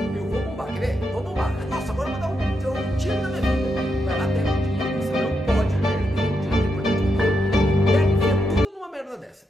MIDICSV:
0, 0, Header, 1, 11, 480
1, 0, Start_track
1, 0, Key_signature, -2, "minor"
1, 0, Tempo, 692841
1, 946, Time_signature, 3, 2, 24, 8
1, 1904, Tempo, 683371
1, 6049, End_track
2, 0, Start_track
2, 0, Title_t, "Felt piano"
2, 0, Program_c, 0, 0
2, 0, Control_c, 0, 64, 127
2, 960, Control_c, 0, 64, 0
2, 1078, Control_c, 0, 64, 127
2, 3841, Control_c, 0, 64, 0
2, 3976, Control_c, 0, 64, 127
2, 5027, Note_on_c, 0, 93, 66
2, 6049, Note_off_c, 0, 93, 0
2, 6049, End_track
3, 0, Start_track
3, 0, Title_t, "Violin section"
3, 0, Program_c, 1, 48
3, 227, Note_on_c, 1, 74, 37
3, 283, Note_off_c, 1, 74, 0
3, 468, Note_on_c, 1, 74, 37
3, 524, Note_off_c, 1, 74, 0
3, 709, Note_on_c, 1, 74, 37
3, 764, Note_off_c, 1, 74, 0
3, 950, Note_on_c, 1, 75, 47
3, 1005, Note_off_c, 1, 75, 0
3, 1186, Note_on_c, 1, 75, 41
3, 1242, Note_off_c, 1, 75, 0
3, 1425, Note_on_c, 1, 75, 46
3, 1480, Note_off_c, 1, 75, 0
3, 1660, Note_on_c, 1, 75, 45
3, 1716, Note_off_c, 1, 75, 0
3, 1902, Note_on_c, 1, 75, 44
3, 1958, Note_off_c, 1, 75, 0
3, 2142, Note_on_c, 1, 75, 50
3, 2198, Note_off_c, 1, 75, 0
3, 2382, Note_on_c, 1, 75, 64
3, 2438, Note_off_c, 1, 75, 0
3, 2620, Note_on_c, 1, 75, 53
3, 2677, Note_off_c, 1, 75, 0
3, 2852, Note_on_c, 1, 75, 60
3, 2908, Note_off_c, 1, 75, 0
3, 3094, Note_on_c, 1, 75, 57
3, 3150, Note_off_c, 1, 75, 0
3, 3338, Note_on_c, 1, 75, 59
3, 3394, Note_off_c, 1, 75, 0
3, 3580, Note_on_c, 1, 75, 58
3, 3636, Note_off_c, 1, 75, 0
3, 3819, Note_on_c, 1, 74, 66
3, 3876, Note_off_c, 1, 74, 0
3, 4068, Note_on_c, 1, 74, 65
3, 4124, Note_off_c, 1, 74, 0
3, 4309, Note_on_c, 1, 74, 63
3, 4365, Note_off_c, 1, 74, 0
3, 4545, Note_on_c, 1, 74, 64
3, 4601, Note_off_c, 1, 74, 0
3, 4784, Note_on_c, 1, 74, 70
3, 4840, Note_off_c, 1, 74, 0
3, 5025, Note_on_c, 1, 74, 56
3, 5081, Note_off_c, 1, 74, 0
3, 5260, Note_on_c, 1, 74, 82
3, 5316, Note_off_c, 1, 74, 0
3, 5500, Note_on_c, 1, 74, 66
3, 5556, Note_off_c, 1, 74, 0
3, 5744, Note_on_c, 1, 74, 63
3, 5800, Note_off_c, 1, 74, 0
3, 5988, Note_on_c, 1, 74, 64
3, 6044, Note_off_c, 1, 74, 0
3, 6049, End_track
4, 0, Start_track
4, 0, Title_t, "Ambient pad"
4, 0, Program_c, 2, 92
4, 0, Note_on_c, 2, 67, 51
4, 0, Note_on_c, 2, 69, 48
4, 0, Note_on_c, 2, 74, 46
4, 919, Note_off_c, 2, 69, 0
4, 920, Note_off_c, 2, 67, 0
4, 920, Note_off_c, 2, 74, 0
4, 942, Note_on_c, 2, 67, 53
4, 947, Note_on_c, 2, 75, 51
4, 948, Note_on_c, 2, 72, 48
4, 3797, Note_off_c, 2, 67, 0
4, 3827, Note_off_c, 2, 75, 0
4, 3828, Note_off_c, 2, 72, 0
4, 3829, Note_on_c, 2, 69, 60
4, 3830, Note_on_c, 2, 74, 64
4, 3833, Note_on_c, 2, 67, 56
4, 6049, Note_off_c, 2, 67, 0
4, 6049, Note_off_c, 2, 69, 0
4, 6049, Note_off_c, 2, 74, 0
4, 6049, End_track
5, 0, Start_track
5, 0, Title_t, "Violin section"
5, 0, Program_c, 3, 48
5, 221, Note_on_c, 3, 69, 33
5, 277, Note_off_c, 3, 69, 0
5, 464, Note_on_c, 3, 69, 38
5, 520, Note_off_c, 3, 69, 0
5, 706, Note_on_c, 3, 69, 38
5, 761, Note_off_c, 3, 69, 0
5, 945, Note_on_c, 3, 67, 48
5, 1000, Note_off_c, 3, 67, 0
5, 1188, Note_on_c, 3, 67, 48
5, 1244, Note_off_c, 3, 67, 0
5, 1428, Note_on_c, 3, 67, 43
5, 1483, Note_off_c, 3, 67, 0
5, 1670, Note_on_c, 3, 67, 44
5, 1725, Note_off_c, 3, 67, 0
5, 1910, Note_on_c, 3, 67, 47
5, 1966, Note_off_c, 3, 67, 0
5, 2153, Note_on_c, 3, 67, 47
5, 2210, Note_off_c, 3, 67, 0
5, 2387, Note_on_c, 3, 67, 50
5, 2443, Note_off_c, 3, 67, 0
5, 2623, Note_on_c, 3, 67, 53
5, 2679, Note_off_c, 3, 67, 0
5, 2866, Note_on_c, 3, 67, 57
5, 2922, Note_off_c, 3, 67, 0
5, 3107, Note_on_c, 3, 67, 54
5, 3163, Note_off_c, 3, 67, 0
5, 3348, Note_on_c, 3, 67, 59
5, 3404, Note_off_c, 3, 67, 0
5, 3591, Note_on_c, 3, 67, 58
5, 3647, Note_off_c, 3, 67, 0
5, 3830, Note_on_c, 3, 69, 68
5, 3886, Note_off_c, 3, 69, 0
5, 4073, Note_on_c, 3, 69, 67
5, 4129, Note_off_c, 3, 69, 0
5, 4315, Note_on_c, 3, 69, 65
5, 4372, Note_off_c, 3, 69, 0
5, 4552, Note_on_c, 3, 69, 55
5, 4608, Note_off_c, 3, 69, 0
5, 4789, Note_on_c, 3, 69, 62
5, 4845, Note_off_c, 3, 69, 0
5, 5030, Note_on_c, 3, 69, 70
5, 5087, Note_off_c, 3, 69, 0
5, 5270, Note_on_c, 3, 69, 70
5, 5327, Note_off_c, 3, 69, 0
5, 5500, Note_on_c, 3, 69, 68
5, 5556, Note_off_c, 3, 69, 0
5, 5742, Note_on_c, 3, 69, 69
5, 5798, Note_off_c, 3, 69, 0
5, 5980, Note_on_c, 3, 69, 61
5, 6036, Note_off_c, 3, 69, 0
5, 6049, End_track
6, 0, Start_track
6, 0, Title_t, "French horn section"
6, 0, Program_c, 4, 60
6, 0, Note_on_c, 4, 58, 39
6, 0, Note_on_c, 4, 67, 41
6, 917, Note_off_c, 4, 58, 0
6, 918, Note_off_c, 4, 67, 0
6, 948, Note_on_c, 4, 67, 54
6, 952, Note_on_c, 4, 60, 50
6, 3712, Note_off_c, 4, 60, 0
6, 3712, Note_off_c, 4, 67, 0
6, 3831, Note_on_c, 4, 67, 80
6, 3832, Note_on_c, 4, 58, 70
6, 6049, Note_off_c, 4, 58, 0
6, 6049, Note_off_c, 4, 67, 0
6, 6049, End_track
7, 0, Start_track
7, 0, Title_t, "Viola section"
7, 0, Program_c, 5, 48
7, 223, Note_on_c, 5, 58, 38
7, 278, Note_off_c, 5, 58, 0
7, 466, Note_on_c, 5, 58, 42
7, 521, Note_off_c, 5, 58, 0
7, 703, Note_on_c, 5, 58, 38
7, 758, Note_off_c, 5, 58, 0
7, 937, Note_on_c, 5, 60, 43
7, 993, Note_off_c, 5, 60, 0
7, 1178, Note_on_c, 5, 60, 41
7, 1234, Note_off_c, 5, 60, 0
7, 1421, Note_on_c, 5, 60, 48
7, 1477, Note_off_c, 5, 60, 0
7, 1659, Note_on_c, 5, 60, 42
7, 1715, Note_off_c, 5, 60, 0
7, 1901, Note_on_c, 5, 60, 51
7, 1957, Note_off_c, 5, 60, 0
7, 2141, Note_on_c, 5, 60, 46
7, 2197, Note_off_c, 5, 60, 0
7, 2377, Note_on_c, 5, 60, 53
7, 2433, Note_off_c, 5, 60, 0
7, 2618, Note_on_c, 5, 60, 48
7, 2674, Note_off_c, 5, 60, 0
7, 2857, Note_on_c, 5, 60, 54
7, 2914, Note_off_c, 5, 60, 0
7, 3101, Note_on_c, 5, 60, 49
7, 3157, Note_off_c, 5, 60, 0
7, 3342, Note_on_c, 5, 60, 63
7, 3398, Note_off_c, 5, 60, 0
7, 3580, Note_on_c, 5, 60, 59
7, 3636, Note_off_c, 5, 60, 0
7, 3823, Note_on_c, 5, 58, 67
7, 3879, Note_off_c, 5, 58, 0
7, 4061, Note_on_c, 5, 58, 58
7, 4117, Note_off_c, 5, 58, 0
7, 4300, Note_on_c, 5, 58, 66
7, 4356, Note_off_c, 5, 58, 0
7, 4542, Note_on_c, 5, 58, 59
7, 4598, Note_off_c, 5, 58, 0
7, 4782, Note_on_c, 5, 58, 67
7, 4838, Note_off_c, 5, 58, 0
7, 5024, Note_on_c, 5, 58, 65
7, 5080, Note_off_c, 5, 58, 0
7, 5267, Note_on_c, 5, 58, 69
7, 5323, Note_off_c, 5, 58, 0
7, 5502, Note_on_c, 5, 58, 56
7, 5558, Note_off_c, 5, 58, 0
7, 5746, Note_on_c, 5, 58, 69
7, 5802, Note_off_c, 5, 58, 0
7, 5989, Note_on_c, 5, 58, 61
7, 6045, Note_off_c, 5, 58, 0
7, 6049, End_track
8, 0, Start_track
8, 0, Title_t, "Cello section"
8, 0, Program_c, 6, 48
8, 0, Note_on_c, 6, 43, 42
8, 127, Note_off_c, 6, 43, 0
8, 227, Note_on_c, 6, 43, 55
8, 371, Note_off_c, 6, 43, 0
8, 466, Note_on_c, 6, 43, 38
8, 610, Note_off_c, 6, 43, 0
8, 702, Note_on_c, 6, 43, 37
8, 848, Note_off_c, 6, 43, 0
8, 947, Note_on_c, 6, 43, 57
8, 1091, Note_off_c, 6, 43, 0
8, 1184, Note_on_c, 6, 43, 41
8, 1329, Note_off_c, 6, 43, 0
8, 1428, Note_on_c, 6, 43, 49
8, 1571, Note_off_c, 6, 43, 0
8, 1664, Note_on_c, 6, 43, 63
8, 1808, Note_off_c, 6, 43, 0
8, 1905, Note_on_c, 6, 43, 50
8, 2049, Note_off_c, 6, 43, 0
8, 2143, Note_on_c, 6, 43, 44
8, 2287, Note_off_c, 6, 43, 0
8, 2383, Note_on_c, 6, 43, 70
8, 2527, Note_off_c, 6, 43, 0
8, 2620, Note_on_c, 6, 43, 53
8, 2764, Note_off_c, 6, 43, 0
8, 2861, Note_on_c, 6, 43, 56
8, 3006, Note_off_c, 6, 43, 0
8, 3097, Note_on_c, 6, 43, 70
8, 3244, Note_off_c, 6, 43, 0
8, 3341, Note_on_c, 6, 43, 56
8, 3487, Note_off_c, 6, 43, 0
8, 3584, Note_on_c, 6, 43, 62
8, 3729, Note_off_c, 6, 43, 0
8, 3826, Note_on_c, 6, 43, 87
8, 3971, Note_off_c, 6, 43, 0
8, 4065, Note_on_c, 6, 43, 61
8, 4210, Note_off_c, 6, 43, 0
8, 4303, Note_on_c, 6, 43, 62
8, 4449, Note_off_c, 6, 43, 0
8, 4544, Note_on_c, 6, 43, 90
8, 4689, Note_off_c, 6, 43, 0
8, 4786, Note_on_c, 6, 43, 69
8, 4931, Note_off_c, 6, 43, 0
8, 5028, Note_on_c, 6, 43, 67
8, 5172, Note_off_c, 6, 43, 0
8, 5265, Note_on_c, 6, 43, 95
8, 5409, Note_off_c, 6, 43, 0
8, 5505, Note_on_c, 6, 43, 65
8, 5650, Note_off_c, 6, 43, 0
8, 5746, Note_on_c, 6, 43, 68
8, 5890, Note_off_c, 6, 43, 0
8, 5985, Note_on_c, 6, 43, 94
8, 6049, Note_off_c, 6, 43, 0
8, 6049, End_track
9, 0, Start_track
9, 0, Title_t, "Cello section"
9, 0, Program_c, 7, 48
9, 0, Note_on_c, 7, 43, 49
9, 411, Note_off_c, 7, 43, 0
9, 467, Note_on_c, 7, 43, 39
9, 890, Note_off_c, 7, 43, 0
9, 946, Note_on_c, 7, 43, 52
9, 1371, Note_off_c, 7, 43, 0
9, 1428, Note_on_c, 7, 43, 63
9, 1849, Note_off_c, 7, 43, 0
9, 1901, Note_on_c, 7, 43, 51
9, 2327, Note_off_c, 7, 43, 0
9, 2385, Note_on_c, 7, 43, 62
9, 2805, Note_off_c, 7, 43, 0
9, 2864, Note_on_c, 7, 43, 73
9, 3287, Note_off_c, 7, 43, 0
9, 3345, Note_on_c, 7, 43, 64
9, 3771, Note_off_c, 7, 43, 0
9, 3826, Note_on_c, 7, 43, 75
9, 4251, Note_off_c, 7, 43, 0
9, 4310, Note_on_c, 7, 43, 87
9, 4732, Note_off_c, 7, 43, 0
9, 4788, Note_on_c, 7, 43, 68
9, 5211, Note_off_c, 7, 43, 0
9, 5268, Note_on_c, 7, 43, 82
9, 5690, Note_off_c, 7, 43, 0
9, 5745, Note_on_c, 7, 43, 93
9, 6049, Note_off_c, 7, 43, 0
9, 6049, End_track
10, 0, Start_track
10, 0, Title_t, "Double bass section"
10, 0, Program_c, 8, 48
10, 0, Note_on_c, 8, 31, 47
10, 411, Note_off_c, 8, 31, 0
10, 466, Note_on_c, 8, 31, 47
10, 890, Note_off_c, 8, 31, 0
10, 944, Note_on_c, 8, 31, 51
10, 1369, Note_off_c, 8, 31, 0
10, 1426, Note_on_c, 8, 31, 57
10, 1848, Note_off_c, 8, 31, 0
10, 1902, Note_on_c, 8, 31, 56
10, 2327, Note_off_c, 8, 31, 0
10, 2384, Note_on_c, 8, 31, 69
10, 2805, Note_off_c, 8, 31, 0
10, 2859, Note_on_c, 8, 31, 62
10, 3285, Note_off_c, 8, 31, 0
10, 3342, Note_on_c, 8, 31, 66
10, 3769, Note_off_c, 8, 31, 0
10, 3824, Note_on_c, 8, 31, 80
10, 4249, Note_off_c, 8, 31, 0
10, 4308, Note_on_c, 8, 31, 73
10, 4732, Note_off_c, 8, 31, 0
10, 4792, Note_on_c, 8, 31, 80
10, 5213, Note_off_c, 8, 31, 0
10, 5265, Note_on_c, 8, 31, 88
10, 5688, Note_off_c, 8, 31, 0
10, 5745, Note_on_c, 8, 31, 85
10, 6049, Note_off_c, 8, 31, 0
10, 6049, End_track
11, 0, Start_track
11, 0, Title_t, "Taiko and cinematic ensemble drums"
11, 221, Note_on_c, 9, 41, 73
11, 290, Note_off_c, 9, 41, 0
11, 581, Note_on_c, 9, 41, 73
11, 651, Note_off_c, 9, 41, 0
11, 942, Note_on_c, 9, 41, 70
11, 1011, Note_off_c, 9, 41, 0
11, 1301, Note_on_c, 9, 41, 61
11, 1370, Note_off_c, 9, 41, 0
11, 1662, Note_on_c, 9, 41, 76
11, 1731, Note_off_c, 9, 41, 0
11, 2021, Note_on_c, 9, 41, 75
11, 2091, Note_off_c, 9, 41, 0
11, 2381, Note_on_c, 9, 41, 80
11, 2452, Note_off_c, 9, 41, 0
11, 2739, Note_on_c, 9, 41, 73
11, 2809, Note_off_c, 9, 41, 0
11, 3098, Note_on_c, 9, 41, 75
11, 3168, Note_off_c, 9, 41, 0
11, 3462, Note_on_c, 9, 48, 80
11, 3532, Note_off_c, 9, 48, 0
11, 3583, Note_on_c, 9, 48, 85
11, 3653, Note_off_c, 9, 48, 0
11, 3704, Note_on_c, 9, 43, 84
11, 3775, Note_off_c, 9, 43, 0
11, 3825, Note_on_c, 9, 41, 91
11, 3895, Note_off_c, 9, 41, 0
11, 4185, Note_on_c, 9, 41, 74
11, 4255, Note_off_c, 9, 41, 0
11, 4548, Note_on_c, 9, 41, 77
11, 4619, Note_off_c, 9, 41, 0
11, 4907, Note_on_c, 9, 41, 82
11, 4978, Note_off_c, 9, 41, 0
11, 5267, Note_on_c, 9, 41, 91
11, 5337, Note_off_c, 9, 41, 0
11, 5624, Note_on_c, 9, 41, 76
11, 5694, Note_off_c, 9, 41, 0
11, 5984, Note_on_c, 9, 41, 90
11, 6049, Note_off_c, 9, 41, 0
11, 6049, End_track
0, 0, End_of_file